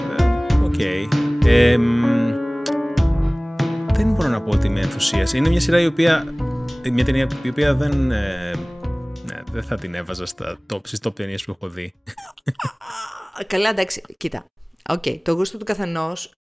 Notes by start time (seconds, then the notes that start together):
Already playing: F3 B3 C#4
0.18 F4, kick, closed hi-hat, shaker
0.50 E2 D3, kick, closed hi-hat
0.81 shaker
1.12 D3, snare, closed hi-hat, tambourine
1.42 E2 G#3, kick, shaker
2.03 C#4
2.68 D4
2.97 F#1 E3, kick, closed hi-hat
3.59 E3, snare, closed hi-hat
3.88 F#1 A3, kick
4.21 closed hi-hat
4.52 A1 C#4, kick, closed hi-hat
4.83 snare, closed hi-hat
5.13 E4, kick, closed hi-hat
5.45 B1 D3, kick, closed hi-hat
6.07 D3, snare, closed hi-hat
6.39 B1 B3
6.68 closed hi-hat
6.99 A1 C#4, kick, closed hi-hat
7.30 snare, closed hi-hat
7.61 C2 D4, closed hi-hat
7.92 C#2 F3, kick, closed hi-hat
8.54 F3, snare, closed hi-hat
8.83 B1 B3, kick
9.16 closed hi-hat
9.47 C#2 C#4, kick, closed hi-hat
9.78 snare, closed hi-hat
10.08 F4, kick, closed hi-hat
10.39 E2 D3, kick, closed hi-hat
11.02 D3, snare, closed hi-hat
11.32 E2 G#3, kick
11.63 closed hi-hat
11.93 D2 C#4, kick, closed hi-hat
12.25 snare, closed hi-hat
12.56 D#2 D4, closed hi-hat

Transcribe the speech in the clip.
Ε, OK. Okay. Ε, δεν μπορώ να πω ότι με ενθουσίασε. Είναι μια σειρά η οποία, μια ταινία η οποία δεν ναι, δεν θα την έβαζα στα top, στις top ταινίες που έχω δει. Καλά, εντάξει, κοίτα. OK, okay, το γούστο του καθενός